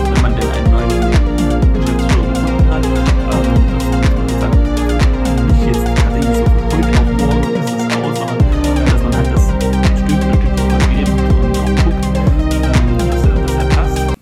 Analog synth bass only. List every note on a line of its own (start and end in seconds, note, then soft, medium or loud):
0.00 0.63 C2 medium
0.66 2.57 A#1 medium
2.59 4.50 A#1 medium
4.53 6.44 A#1 loud
6.46 7.43 A#1 loud
8.40 10.31 C2 medium
10.33 12.24 C2 medium
12.27 14.14 C2 medium